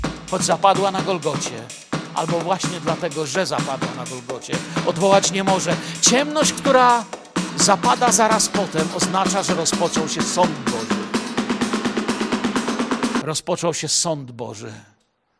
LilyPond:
\new DrumStaff \with { instrumentName = "Drums" } \drummode { \time 4/4 \tempo 4 = 127 <hh bd sn>16 hh16 hho16 <hh sn>16 <hh bd>16 hh16 <hho sn>16 hh16 <hh bd sn>16 hh16 hho16 <hh sn>16 <hh bd>16 hh16 hho16 hh16 | <hh bd sn>16 hh16 hho16 <hh sn>16 <hh bd>16 hh16 <hho sn>16 hh16 <hh bd sn>16 hh16 hho16 hh16 <hh bd>16 hh16 <hho sn>16 hh16 | <hh bd sn>16 hh16 hho16 hh16 <hh bd>16 hh16 <hho sn>16 hh16 <hh bd sn>16 hh16 hho16 <hh sn>16 <hh bd>16 hh16 <hho sn>16 hh16 | <hh bd sn>16 hh16 hho16 <hh sn>16 <hh bd>16 hh16 <hho sn>16 hh16 <hh bd sn>16 hh16 hho16 hh16 <hh bd>16 hh16 <hho sn>16 hh16 |
<hh bd sn tamb>16 hh16 <hho sn tamb>16 <hh tamb>16 <hh bd sn tamb>16 hh16 <hho sn tamb>16 <hh tamb>16 <hh bd sn tamb>16 hh16 <hho sn tamb>16 <hh tamb>16 <hh bd sn tamb>16 hh16 <hho sn tamb>16 <hh tamb>16 | <hh bd sn tamb>16 hh16 <hho sn tamb>16 <hh tamb>16 <hh bd sn tamb>16 hh16 <hho sn tamb>16 <hh tamb>16 <hh bd sn tamb>16 hh16 <hho sn tamb>16 <hh tamb>16 <hh bd sn tamb>16 hh16 <hho sn tamb>16 <hh tamb>16 | <hh bd sn tamb>16 <hh sn>16 <hho sn tamb>16 <hh sn tamb>16 <hh bd sn tamb>16 <hh sn>16 <hho sn tamb>16 <hh sn tamb>16 <hh bd sn tamb>16 <hh sn>16 <hho sn tamb>16 <hh sn tamb>16 <hh bd sn tamb>16 <hh sn>16 <hho sn tamb>16 <hh sn tamb>16 | }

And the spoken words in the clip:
choć zapadła na Golgocie, albo właśnie dlatego, że zapadła na Golgocie, odwołać nie może. Ciemność, która zapada zaraz potem, oznacza, że rozpoczął się sąd Boży. Rozpoczął się sąd Boży.